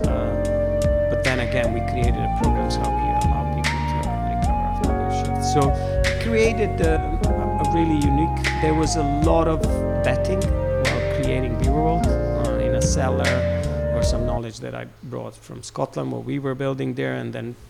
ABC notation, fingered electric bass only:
X:1
M:6/8
L:1/8
Q:3/8=50
K:Fdor
V:1 name="Fingered electric bass" clef=bass
F,,,4 F,,, =A,,, | B,,,2 D,,2 B,,, F,,, | _G,,,4 G,,, =E,,, | F,,,2 C,,2 A,,, =E,,, |
F,,,4 F,,, =A,,, | B,,,2 F,,2 D,, =E,,, |]